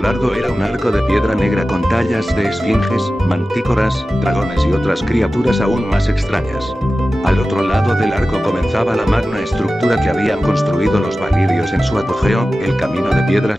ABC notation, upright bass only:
X:1
M:6/8
L:1/8
Q:3/8=133
K:C
V:1 name="Upright bass" clef=bass
G,,,3 G,,,3 | C,,3 C,,3 | F,,3 F,,3 | G,,3 G,,3 |
C,,3 C,,3 | D,,3 D,,3 | G,,,3 G,,,3 | C,,3 C,,3 |
[K:G] G,,, z2 G,,3 | E,,, z2 E,,3 | A,,, z2 A,,3 | D,, z2 D,3 |
G,,, z2 G,,3 | C,, z2 C,3 | C,, z2 C,3 |]